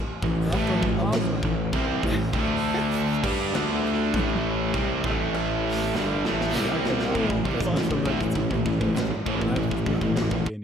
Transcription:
0.22 picked electric bass A1, distorted electric guitar A2 E3, kick
0.52 picked electric bass A1, distorted electric guitar A2 E3 A3, kick, china
0.83 picked electric bass A1, distorted electric guitar A2 E3, kick
1.12 picked electric bass A1, distorted electric guitar A2 E3, snare, china
1.43 picked electric bass A1, distorted electric guitar A2 E3, kick
1.73 picked electric bass C2, distorted electric guitar C3 G3 C4, kick, china
2.03 picked electric bass A1, distorted electric guitar A2 E3, kick
2.33 picked electric bass D2, distorted electric guitar D3 A3 D4, kick, china
2.94 china
3.24 picked electric bass G2, distorted electric guitar G3 D4 G4, kick, crash
3.53 picked electric bass D2, distorted electric guitar D3 A3 D4, snare, china
4.14 picked electric bass A1, distorted electric guitar A2 E3 A3, kick, china
4.74 picked electric bass C2, distorted electric guitar C3 G3 C4, kick, china
5.04 picked electric bass A1, distorted electric guitar A2 E3 A3, kick
5.34 china
5.94 picked electric bass G1, distorted electric guitar G2 D3 G3, snare
6.25 picked electric bass A1, distorted electric guitar A2 E3 A3, snare
6.41 snare
6.54 picked electric bass C2, distorted electric guitar C3 G3 C4, snare
6.85 snare
7.01 snare
7.15 picked electric bass A1, distorted electric guitar A2 E3, kick, china
7.30 picked electric bass A1, distorted electric guitar A2 E3, kick
7.45 picked electric bass C2, distorted electric guitar C3 G3, kick
7.61 picked electric bass A1, distorted electric guitar A2 E3, kick
7.76 picked electric bass A1, distorted electric guitar A2 E3, snare, china
7.91 picked electric bass A1, distorted electric guitar A2 E3, kick
8.05 picked electric bass D2, distorted electric guitar D3 A3, kick
8.21 picked electric bass A1, distorted electric guitar A2 E3, kick
8.35 picked electric bass A1, distorted electric guitar A2 E3, kick, china
8.51 picked electric bass A1, distorted electric guitar A2 E3, kick
8.66 picked electric bass A1, distorted electric guitar A2 E3, kick
8.81 picked electric bass A1, distorted electric guitar A2 E3, kick
8.96 picked electric bass A1, distorted electric guitar A2 E3, snare, china
9.11 muted distorted electric guitar stroke, muted picked electric bass stroke
9.26 picked electric bass A1, distorted electric guitar A2 E3, kick
9.41 picked electric bass A1, distorted electric guitar A2 E3, kick
9.56 picked electric bass A1, distorted electric guitar A2 E3, kick, china
9.71 picked electric bass A1, distorted electric guitar A2 E3, kick
9.86 picked electric bass A1, distorted electric guitar A2 E3, kick
10.01 picked electric bass A1, distorted electric guitar A2 E3, kick
10.16 picked electric bass A1, distorted electric guitar A2 E3, snare, china
10.31 picked electric bass A1, distorted electric guitar A2 E3, kick
10.46 picked electric bass G1, distorted electric guitar G2 D3, kick

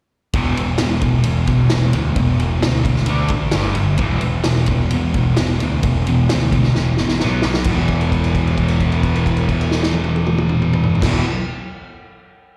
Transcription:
0.33 picked electric bass E1, distorted electric guitar E2 B2 E3, kick, ride
0.57 picked electric bass E1, distorted electric guitar E2 B2, ride
0.78 picked electric bass E1, distorted electric guitar E2 B2, snare, ride
1.01 picked electric bass E1, distorted electric guitar E2 B2, kick, ride
1.24 distorted electric guitar E2 B2, ride
1.28 picked electric bass E1
1.47 picked electric bass E1, distorted electric guitar E2 B2, kick, ride
1.70 picked electric bass E1, distorted electric guitar E2 B2, snare, ride
1.93 picked electric bass D2, distorted electric guitar E2 B2, ride
2.15 picked electric bass E1, distorted electric guitar E2 B2, kick, ride
2.39 picked electric bass E1, distorted electric guitar E2 B2, ride
2.61 picked electric bass D2, distorted electric guitar E2 B2, snare, ride
2.83 distorted electric guitar E2 B2, kick, ride
2.96 snare
3.06 picked electric bass D2, distorted electric guitar D3 A3, ride
3.10 distorted electric guitar D4
3.28 picked electric bass A1, distorted electric guitar D3 A3, kick, ride
3.51 picked electric bass G1, distorted electric guitar G2 D3 G3, snare, ride
3.75 picked electric bass G1, distorted electric guitar G2 D3, ride
3.98 picked electric bass E1, distorted electric guitar E2 B2 E3, kick, ride
4.21 picked electric bass E1, distorted electric guitar E2 B2, ride
4.44 picked electric bass E1, distorted electric guitar E2 B2, snare, ride
4.66 picked electric bass E1, distorted electric guitar E2 B2, kick, ride
4.90 picked electric bass E1, distorted electric guitar E2 B2, ride
5.14 picked electric bass E1, distorted electric guitar E2 B2, kick, ride
5.37 picked electric bass E1, distorted electric guitar E2 B2, snare, ride
5.60 picked electric bass D2, distorted electric guitar E2 B2, ride
5.83 picked electric bass E1, distorted electric guitar E2 B2, kick, ride
6.07 picked electric bass E1, distorted electric guitar E2 B2, ride
6.29 picked electric bass D2, distorted electric guitar E2 B2, snare, ride
6.52 distorted electric guitar E2 B2, kick, ride
6.63 snare
6.75 picked electric bass E1, distorted electric guitar E2 B2, snare
6.97 picked electric bass A1, distorted electric guitar E2 B2, snare
7.08 snare
7.20 picked electric bass B1, distorted electric guitar B2 F#3 B3, snare
7.42 picked electric bass B1, distorted electric guitar B2 F#3, snare
7.54 snare
7.64 picked electric bass E1, distorted electric guitar E2, kick, crash
7.68 distorted electric guitar B2 E3
7.88 kick, crash
8.01 crash
8.12 kick, crash
8.24 crash
8.35 kick, crash
8.47 crash
8.58 kick, crash
8.68 crash
8.80 kick, crash
8.92 crash
9.03 kick, crash
9.15 crash
9.26 kick, crash
9.37 crash
9.49 kick, crash
9.61 crash
9.71 snare
9.83 snare
9.94 high tom
10.04 high tom
10.16 high tom
10.26 mid tom
10.38 mid tom
10.49 mid tom
10.62 mid tom
10.73 mid tom
10.83 floor tom
10.95 floor tom
11.00 picked electric bass E1, distorted electric guitar E2 B2, kick, snare, crash
11.05 distorted electric guitar E3

